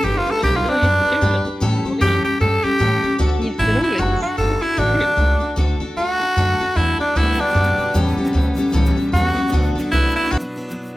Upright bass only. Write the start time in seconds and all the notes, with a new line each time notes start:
0.03 G1
0.27 muted upright bass stroke
0.43 B1
0.66 muted upright bass stroke
0.82 F#2
1.06 muted upright bass stroke
1.22 G2
1.45 muted upright bass stroke
1.62 A2
1.85 muted upright bass stroke
2.01 F#2
2.24 muted upright bass stroke
2.41 G2
2.64 muted upright bass stroke
2.80 A2
3.03 muted upright bass stroke
3.19 D2
3.43 muted upright bass stroke
3.59 A1
3.83 muted upright bass stroke
3.99 F#1
4.22 muted upright bass stroke
4.38 G1
4.78 A1
5.01 muted upright bass stroke
5.17 C#2
5.41 muted upright bass stroke
5.57 D2
5.80 muted upright bass stroke
5.96 E2
6.37 F#2
6.60 muted upright bass stroke
6.76 E2
6.99 muted upright bass stroke
7.16 D2
7.39 muted upright bass stroke
7.55 F#2
7.78 muted upright bass stroke
7.95 E2
8.18 muted upright bass stroke
8.34 D2
8.58 muted upright bass stroke
8.74 C#2
8.97 muted upright bass stroke
9.13 E2
9.37 muted upright bass stroke
9.53 D2
9.76 muted upright bass stroke
9.93 C2
10.16 muted upright bass stroke
10.32 B1